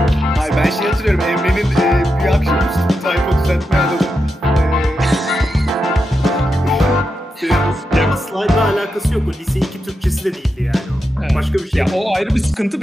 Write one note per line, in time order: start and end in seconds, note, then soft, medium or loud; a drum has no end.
0.07 0.31 D2 loud
0.07 muted clean electric guitar stroke soft
0.07 kick loud
0.07 closed hi-hat medium
0.22 0.35 C4 medium
0.22 0.35 F4 medium
0.22 0.36 A4 medium
0.35 muted clean electric guitar stroke soft
0.35 kick medium
0.35 closed hi-hat medium
0.50 0.62 C2 medium
0.50 0.93 F3 medium
0.50 0.94 A3 medium
0.50 0.94 C4 medium
0.50 0.94 E4 medium
0.50 muted clean electric guitar stroke soft
0.50 snare soft
0.64 muted clean electric guitar stroke soft
0.64 snare loud
0.64 closed hi-hat medium
0.78 0.91 C4 medium
0.78 0.91 F4 medium
0.78 0.92 A4 medium
0.92 muted clean electric guitar stroke soft
0.92 muted fingered electric bass stroke soft
0.92 kick medium
0.92 closed hi-hat medium
1.07 1.18 D2 medium
1.07 muted clean electric guitar stroke soft
1.07 kick medium
1.07 closed hi-hat medium
1.19 1.55 F3 medium
1.19 1.55 A3 medium
1.19 1.56 C4 medium
1.19 1.56 E4 loud
1.19 muted clean electric guitar stroke soft
1.19 closed hi-hat medium
1.34 1.47 C4 medium
1.34 1.48 F4 medium
1.34 1.48 A4 medium
1.34 snare soft
1.48 muted clean electric guitar stroke soft
1.48 muted fingered electric bass stroke soft
1.48 kick medium
1.48 open hi-hat medium
1.63 1.74 C2 medium
1.63 muted clean electric guitar stroke soft
1.63 snare soft
1.75 2.20 F3 medium
1.75 2.20 A3 medium
1.75 2.21 C4 medium
1.75 1.95 C4 medium
1.75 2.21 E4 loud
1.75 1.95 F4 medium
1.75 1.96 A4 medium
1.75 snare loud
1.75 closed hi-hat medium
1.92 2.02 C2 medium
1.92 kick medium
2.04 2.19 C2 medium
2.04 muted clean electric guitar stroke soft
2.04 closed hi-hat medium
2.19 2.30 C#2 medium
2.19 2.32 C4 medium
2.19 2.32 F4 medium
2.19 2.33 A4 medium
2.19 closed hi-hat soft
2.33 2.55 D2 loud
2.33 muted clean electric guitar stroke soft
2.33 kick loud
2.33 closed hi-hat medium
2.46 2.89 F3 loud
2.46 2.90 A3 medium
2.46 2.90 C4 medium
2.46 2.60 C4 medium
2.46 2.90 E4 loud
2.46 2.60 F4 medium
2.46 2.61 B4 medium
2.61 muted clean electric guitar stroke soft
2.61 kick medium
2.61 closed hi-hat medium
2.75 2.86 F2 medium
2.75 muted clean electric guitar stroke soft
2.75 snare soft
2.89 muted clean electric guitar stroke soft
2.89 snare loud
2.89 closed hi-hat loud
3.03 3.17 C4 medium
3.03 3.17 F4 medium
3.03 3.18 A4 medium
3.15 3.51 F3 medium
3.15 3.51 A3 medium
3.15 3.52 C4 medium
3.15 3.52 G4 medium
3.15 muted fingered electric bass stroke soft
3.15 muted clean electric guitar stroke soft
3.15 kick medium
3.15 closed hi-hat medium
3.32 3.42 D2 medium
3.32 muted clean electric guitar stroke soft
3.32 kick medium
3.32 closed hi-hat soft
3.44 3.56 D2 loud
3.44 closed hi-hat medium
3.60 muted clean electric guitar stroke medium
3.60 snare soft
3.71 3.84 D3 loud
3.71 4.16 F3 medium
3.71 4.16 A3 medium
3.71 4.17 C4 medium
3.71 3.91 C4 medium
3.71 4.17 E4 loud
3.71 3.89 F4 loud
3.71 3.87 A4 loud
3.71 kick loud
3.71 open hi-hat medium
3.88 muted clean electric guitar stroke soft
3.88 snare soft
4.00 muted clean electric guitar stroke soft
4.00 muted fingered electric bass stroke soft
4.00 snare loud
4.00 closed hi-hat medium
4.16 4.26 D2 medium
4.16 muted clean electric guitar stroke soft
4.28 closed hi-hat medium
4.42 4.57 C#2 loud
4.42 4.77 F3 medium
4.42 4.77 A3 medium
4.42 4.78 C4 medium
4.42 4.56 C4 medium
4.42 4.78 E4 medium
4.42 4.57 F4 medium
4.42 4.57 A4 medium
4.56 4.79 D2 loud
4.56 muted clean electric guitar stroke soft
4.56 kick loud
4.56 closed hi-hat medium
4.72 4.84 C4 medium
4.72 4.85 F4 medium
4.72 4.85 A4 loud
4.84 muted clean electric guitar stroke soft
4.84 kick medium
4.84 closed hi-hat medium
4.97 5.09 C2 medium
4.97 5.41 F3 medium
4.97 5.41 A3 medium
4.97 5.42 C4 medium
4.97 5.42 E4 loud
4.97 muted clean electric guitar stroke soft
4.97 snare soft
5.12 muted clean electric guitar stroke soft
5.12 snare loud
5.12 closed hi-hat loud
5.27 5.39 C4 medium
5.27 5.40 F4 medium
5.27 5.41 A4 medium
5.40 muted clean electric guitar stroke soft
5.40 muted fingered electric bass stroke soft
5.40 kick medium
5.40 closed hi-hat medium
5.55 5.66 D2 medium
5.55 muted clean electric guitar stroke soft
5.55 kick medium
5.55 closed hi-hat medium
5.68 6.03 F3 loud
5.68 6.04 A3 medium
5.68 6.04 C4 medium
5.68 6.04 E4 loud
5.68 muted clean electric guitar stroke soft
5.68 closed hi-hat medium
5.83 5.95 C4 medium
5.83 5.96 F4 medium
5.83 5.96 A4 medium
5.83 snare soft
5.96 muted fingered electric bass stroke soft
5.96 muted clean electric guitar stroke soft
5.96 kick loud
5.96 open hi-hat medium
6.11 6.22 C2 medium
6.11 muted clean electric guitar stroke soft
6.11 snare soft
6.23 6.69 F3 medium
6.23 6.69 A3 medium
6.23 6.42 C4 medium
6.23 6.69 C4 medium
6.23 6.69 D4 medium
6.23 6.43 F4 medium
6.23 6.43 A4 medium
6.23 snare loud
6.23 closed hi-hat medium
6.39 6.50 C2 medium
6.39 kick medium
6.52 6.67 F1 loud
6.52 muted clean electric guitar stroke soft
6.52 closed hi-hat medium
6.66 6.79 F#1 loud
6.66 6.81 C4 medium
6.66 6.79 F4 medium
6.66 6.79 A4 medium
6.66 closed hi-hat soft
6.80 7.00 G1 loud
6.80 6.99 F3 loud
6.80 7.00 A3 loud
6.80 7.00 B3 loud
6.80 7.01 B3 loud
6.80 7.00 D4 loud
6.80 7.00 F4 loud
6.80 6.99 B4 loud
6.80 kick loud
6.80 snare loud
6.80 crash medium
7.50 7.70 G1 loud
7.50 7.69 F3 loud
7.50 7.70 A3 loud
7.50 7.70 B3 loud
7.50 7.71 B3 loud
7.50 7.70 D4 loud
7.50 7.70 F4 medium
7.50 7.70 A4 loud
7.50 kick loud
7.50 snare loud
7.91 8.12 G1 loud
7.91 8.11 F3 loud
7.91 8.11 A3 medium
7.91 8.12 B3 loud
7.91 8.12 D4 loud
7.91 8.12 F4 loud
7.91 8.13 A4 loud
7.91 kick loud
7.91 snare loud
8.48 8.68 G1 medium
8.48 8.68 F3 loud
8.48 8.68 A3 loud
8.48 8.68 B3 loud
8.48 8.68 B3 medium
8.48 8.69 D4 medium
8.48 8.68 F4 medium
8.48 8.69 A4 loud
8.48 kick loud
8.48 snare loud
8.48 crash medium
9.05 9.28 D2 loud
9.05 kick loud
9.05 closed hi-hat medium
9.33 closed hi-hat medium
9.47 9.58 C2 medium
9.47 kick medium
9.47 snare soft
9.47 closed hi-hat soft
9.62 snare medium
9.62 closed hi-hat medium
9.89 muted fingered electric bass stroke soft
9.89 closed hi-hat medium
10.04 10.15 D2 medium
10.04 kick medium
10.17 closed hi-hat medium
10.32 snare soft
10.45 muted fingered electric bass stroke soft
10.45 kick medium
10.45 closed hi-hat medium
10.59 10.71 C2 medium
10.74 snare loud
10.74 closed hi-hat medium
10.89 11.00 C2 medium
11.02 11.16 C2 medium
11.02 closed hi-hat medium
11.16 11.28 C#2 medium
11.29 11.53 D2 loud
11.29 kick loud
11.29 closed hi-hat medium
11.58 closed hi-hat medium
11.73 11.84 F2 medium
11.73 kick medium
11.73 snare soft
11.73 closed hi-hat medium
11.87 snare medium
11.87 closed hi-hat loud
12.15 muted fingered electric bass stroke soft
12.15 closed hi-hat medium
12.30 12.41 D2 medium
12.30 kick medium
12.30 closed hi-hat soft
12.43 12.54 D2 loud
12.43 closed hi-hat medium